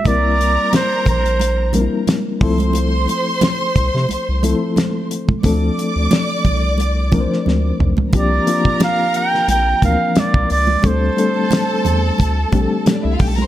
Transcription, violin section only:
X:1
M:4/4
L:1/16
Q:"Swing 16ths" 1/4=89
K:Cmix
V:1 name="Violin section"
[Bb]12 z2 [cc']2- | [cc']12- [cc']2 z2 | [dd']12- [dd']2 z2 | [Bb]12- [Bb]2 z2 |
[Aa]12 z/2 [Dd]/2 [Ee]/2 [Ff]/2 [Gg]/2 [Aa]/2 [Bb]/2 [cc']/2 |]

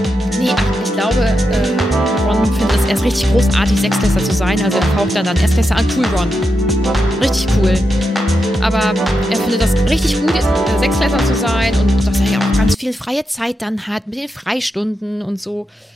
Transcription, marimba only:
X:1
M:4/4
L:1/16
Q:"Swing 16ths" 1/4=113
K:Clyd
V:1 name="Marimba" clef=bass
F, z F,2 G2 D z F, F, F, B, z G z G, | G,2 C2 G2 C2 G, G,2 G,2 G, z A | F, z F,2 A2 D z F, F, z D z A2 F | G,2 C2 G2 C2 G, G,2 G,2 G, z A |
F, z F,2 G2 D z F, F, z D z G2 F | G,2 z2 G2 C2 G, G,2 G,2 G, z A |]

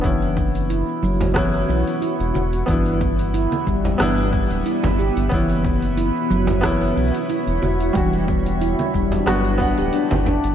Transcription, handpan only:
X:1
M:4/4
L:1/16
Q:"Swing 16ths" 1/4=91
K:none
V:1 name="Handpan"
E, z B, z E z ^F,2 E,2 B, z E z ^F2 | E, z B, z E z G,2 E,2 B, z E z G2 | E, z B, z E z ^F,2 E,2 B, z E z ^F2 | E, z B, z E z G,2 ^F, z D G D z D z |]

